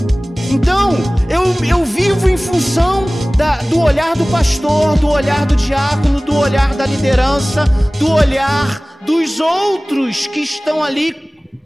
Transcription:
Already playing: analog polysynth F3 A#3 C4 C#4 G#4
0.09 fingered electric bass A#1, analog synth pad A#4 G#5 C6, kick, closed hi-hat
0.24 closed hi-hat
0.36 fingered electric bass A#2, analog polysynth F3 A#3 C4 C#4 G#4, open hi-hat
0.51 fingered electric bass A#2, closed hi-hat
0.63 fingered electric bass A#1, kick, snare, closed hi-hat
0.77 analog polysynth F3 A#3 C4 C#4 G#4, closed hi-hat
0.90 fingered electric bass A#2, open hi-hat
1.04 fingered electric bass A#2, closed hi-hat
1.17 fingered electric bass A#1, analog polysynth F3 A#3 C4 C#4 G#4, kick, closed hi-hat
1.45 fingered electric bass A#2, open hi-hat
1.58 fingered electric bass A#2, analog polysynth F3 A#3 C4 C#4 G#4, closed hi-hat
1.71 fingered electric bass A#1, kick, snare, closed hi-hat
1.86 closed hi-hat
1.98 fingered electric bass A#2, analog polysynth F3 A#3 C4 C#4 G#4, open hi-hat
2.13 fingered electric bass A#2, closed hi-hat
2.26 fingered electric bass A#1, kick, closed hi-hat
2.40 closed hi-hat
2.52 fingered electric bass A#2, analog polysynth F3 A#3 C4 C#4 G#4, open hi-hat
2.66 fingered electric bass A#2, closed hi-hat
2.80 fingered electric bass A#1, kick, snare, closed hi-hat
2.93 analog polysynth F3 A#3 C4 C#4 G#4, closed hi-hat
3.07 fingered electric bass A#2, open hi-hat
3.21 fingered electric bass A#2, closed hi-hat
3.33 fingered electric bass A#1, analog polysynth F3 A#3 C4 C#4 G#4, kick, closed hi-hat
3.48 kick
3.60 fingered electric bass A#2, open hi-hat
3.74 fingered electric bass A#2, analog polysynth F3 A#3 C4 C#4 G#4, closed hi-hat
3.88 fingered electric bass A#1, kick, snare, closed hi-hat
4.02 closed hi-hat
4.14 fingered electric bass A#2, analog polysynth F#3 G#3 C4 D#4 G#4, open hi-hat
4.29 fingered electric bass A#2, open hi-hat
4.41 fingered electric bass G#1, analog synth pad G#4 D#5 F#5, kick, closed hi-hat
4.56 closed hi-hat
4.68 fingered electric bass G#2, analog polysynth F#3 G#3 C4 D#4 G#4, open hi-hat
4.82 fingered electric bass G#2, closed hi-hat
4.95 fingered electric bass G#1, kick, snare, closed hi-hat
5.09 analog polysynth F#3 G#3 C4 D#4 G#4, closed hi-hat
5.22 fingered electric bass G#2, open hi-hat
5.37 fingered electric bass G#2, closed hi-hat
5.49 fingered electric bass G#1, analog polysynth F#3 G#3 C4 D#4 G#4, kick, closed hi-hat
5.77 fingered electric bass G#2, open hi-hat
5.90 fingered electric bass G#2, analog polysynth F#3 G#3 C4 D#4 G#4, closed hi-hat
6.04 fingered electric bass G#1, kick, snare, closed hi-hat
6.18 closed hi-hat
6.30 fingered electric bass G#2, analog polysynth F#3 G#3 C4 D#4 G#4, open hi-hat
6.45 fingered electric bass G#2, closed hi-hat
6.58 fingered electric bass G#1, kick, closed hi-hat
6.73 closed hi-hat
6.85 fingered electric bass G#2, analog polysynth F#3 G#3 C4 D#4 G#4, open hi-hat
6.99 fingered electric bass G#2, closed hi-hat
7.13 fingered electric bass G#1, kick, snare, closed hi-hat
7.26 analog polysynth F#3 G#3 C4 D#4 G#4, closed hi-hat
7.39 fingered electric bass G#2, open hi-hat
7.52 fingered electric bass G#2, closed hi-hat
7.66 fingered electric bass G#1, analog polysynth F#3 G#3 C4 D#4 G#4, kick, closed hi-hat
7.81 kick
7.93 fingered electric bass G#2, open hi-hat
8.06 fingered electric bass G#2, analog polysynth F#3 G#3 C4 D#4 G#4, closed hi-hat
8.20 fingered electric bass G#1, kick, snare, closed hi-hat
8.34 closed hi-hat
8.47 fingered electric bass G#2, analog polysynth F3 A#3 C4 C#4 G#4, open hi-hat
8.61 fingered electric bass G#2, open hi-hat
8.74 analog synth pad G#4 A#5 C6
9.01 analog polysynth F3 A#3 C4 C#4 G#4, violin section G#4, open hi-hat
9.29 violin section A#4
9.42 analog polysynth F3 A#3 C4 C#4 G#4
9.55 open hi-hat
9.82 analog polysynth F3 A#3 C4 C#4 G#4, violin section G#4
10.10 open hi-hat
10.23 analog polysynth F3 A#3 C4 C#4 G#4
10.63 analog polysynth F3 A#3 C4 C#4 G#4, open hi-hat
10.91 violin section C#4

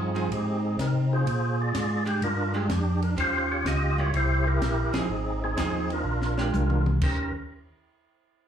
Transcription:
Already playing: tonewheel organ G2 C4 D#4 F4 G#4
0.15 hollow-body jazz guitar F3 C4 D#4 G#4, tonewheel organ F4, ride
0.31 tonewheel organ G#2 C4 D#4 G4, kick, ride
0.65 tonewheel organ G#4
0.79 tonewheel organ C3 A#4, kick, snare, hi-hat pedal, ride
1.13 tonewheel organ F4 G#4 C5
1.26 tonewheel organ A#2, kick, ride
1.60 tonewheel organ D5
1.74 tonewheel organ G#2 D5, kick, snare, hi-hat pedal, ride
2.05 hollow-body jazz guitar G#3 D4 G4, tonewheel organ G4, ride
2.22 tonewheel organ G2 D4 F4 A#4, kick, ride
2.54 hollow-body jazz guitar G#3 D4 G4, tonewheel organ G#4
2.68 tonewheel organ F2 F4 G4, kick, snare, hi-hat pedal, ride
3.02 tonewheel organ A#4, ride
3.17 tonewheel organ D#2 F4 C5, hollow-body jazz guitar D#3 C#4 G4 C5, kick, ride
3.21 tonewheel organ G4
3.52 tonewheel organ C#5
3.66 tonewheel organ C#2 D#5, kick, snare, hi-hat pedal, ride
3.98 hollow-body jazz guitar G3 A#3 E4, tonewheel organ C#5
4.14 tonewheel organ C2 E4 G4 C5, kick, ride
4.47 tonewheel organ E4 G4 A#4
4.62 tonewheel organ A#1, kick, snare, hi-hat pedal, ride
4.93 tonewheel organ A#1 C4 D#4 G#4, hollow-body jazz guitar F3 C4 D#4 G#4, snare, ride
5.09 tonewheel organ G#1
5.44 tonewheel organ C4 D#4 G#4
5.57 tonewheel organ D#2, hollow-body jazz guitar F3 C4 D#4 G#4, kick, snare, hi-hat pedal, ride
5.90 tonewheel organ D4 F4 A#4, ride
6.05 tonewheel organ A#1
6.22 snare
6.37 hollow-body jazz guitar G#3 D4 G4, snare
6.54 tonewheel organ C2, hi-hat pedal, high tom
6.70 mid tom
6.86 mid tom
7.02 tonewheel organ D#2 A#4, hollow-body jazz guitar D#3 C#4 G4 C5, kick, crash

